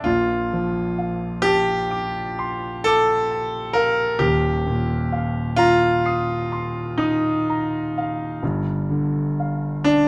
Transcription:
grand piano
0.04 A#1 A#2 F4
0.53 F3
0.99 F5
1.42 G4 A5
1.91 D6
2.39 C6
2.84 A4 D6
3.31 A5
3.73 A#4 F5
4.19 D#1 D#2 G4
4.67 A#2
5.12 F5
5.57 F4 A#5
6.06 D#6 C7
6.52 C6
6.98 D#4 D#6
7.50 A#5
7.98 F5
8.43 G1 G2
8.90 D3
9.40 F5
9.84 D4 A5

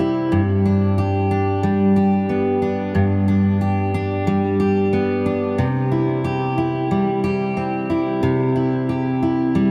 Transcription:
steel-string acoustic guitar
Already playing: C3 G3 C4 G4
0.00 E4
0.32 G2
0.66 D4
0.98 G4
1.31 D4
1.63 G3
1.96 G4
2.29 B3
2.62 D4
2.95 G2
3.28 D4
3.61 G4
3.94 D4
4.27 G3
4.60 G4
4.93 B3
5.26 D4
5.58 C3
5.92 E4
6.24 G4
6.58 E4
6.91 G3
7.24 G4
7.57 C4
7.90 E4
8.23 C3
8.56 E4
8.89 G4
9.23 E4
9.55 G3

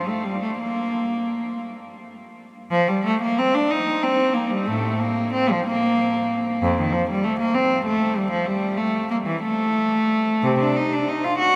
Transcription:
cello
0.07 A3
0.24 G3
0.41 A3
0.58 A#3
2.71 F3
2.88 G3
3.05 A3
3.22 A#3
3.38 C4
3.54 D4
3.70 D#4
4.02 C4
4.34 A#3
4.50 G3
4.66 A2 A3
4.99 A#3
5.33 C4
5.51 F3
5.67 A#3
6.62 F2
6.78 D#3
6.92 F3
7.09 G3
7.24 A3
7.39 A#3
7.54 C4
7.85 A3
8.16 G3
8.31 F3
8.46 G3
8.77 A3
9.10 A#3
9.26 E3
9.42 A3
10.43 C3
10.60 D4
10.77 D#4
10.93 D4
11.08 D#4
11.24 F4
11.38 F#4

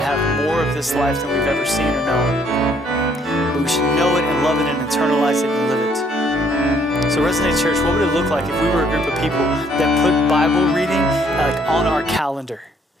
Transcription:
pipe organ
0.07 G#1 G#2 F#4 G#4
0.47 B1 B2 G#4
0.86 C#2 C#3 A4
1.06 B4
1.26 G1 G2 F#4 D5
1.45 E4
1.65 A1 A2 G4
2.05 B1 B2 F#4
2.24 E4
2.45 C#2 C#3 A3 C#5
2.84 D2 D3 B3 B4
3.24 E2 E3 C#4 A4
3.45 D4
3.64 D2 D3 F#4 B4
4.25 E4
4.45 D4
4.66 B3
4.86 A3 C#4 A4
5.47 D4
5.68 E4
5.88 F#4
6.08 A3 D4 F#5
6.28 A1 A2
6.48 C#2 C#3 E5
6.89 B1 B2 D5
7.08 A1 A2
7.29 D1 D2 B4
7.69 E1 E2
8.09 F#1 F#2
8.29 G1 G2
8.49 A1 A2 E4 C#5
8.69 F#4
8.89 E4 D5
9.09 B1 B2 G4
9.29 C#2 C#3 F#4 E5
9.48 E4
9.68 D2 D3 D4 F#5
10.27 G5
10.47 F#5
10.66 E5
10.86 C#2 C#3 C#4 E5
11.06 E4
11.25 B1 B2 G#4
11.64 A1 A2 F#4
11.85 E4
12.05 F#1 F#2 A3 F#5

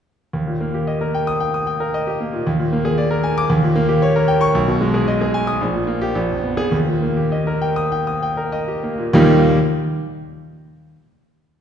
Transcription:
grand piano
0.33 D#2
0.47 A#2
0.61 A#3
0.74 G4
0.87 D#5
1.01 A#4
1.14 G5
1.27 D#6
1.40 G5
1.54 D#6
1.67 G5
1.80 A#4
1.94 D#5
2.07 G4
2.20 A#3
2.33 A#2
2.47 D#2
2.59 A#2
2.73 A#3
2.85 G#4
2.98 D5
3.11 A#4
3.24 G#5
3.38 D6
3.50 D#2
3.63 A#2
3.76 A#3
3.89 G4
4.02 C#5
4.16 A#4
4.28 G5
4.41 C#6
4.55 B1
4.68 B2
4.81 G#3
4.94 G#4
5.08 D#5
5.21 G#4
5.34 G#5
5.47 D#6
5.61 A#1
5.74 A#2
5.87 A#3
6.01 G4
6.15 A#1
6.30 F2
6.44 B3
6.57 G#4
6.72 D#2
6.88 A#2
7.02 A#3
7.17 G4
7.32 D#5
7.47 A#4
7.62 G5
7.76 D#6
7.92 G5
8.07 D#6
8.23 G5
8.37 A#4
8.52 D#5
8.68 G4
8.83 A#3
8.98 A#2
9.13 D#2 A#2 G3 A#3 D#4 G4

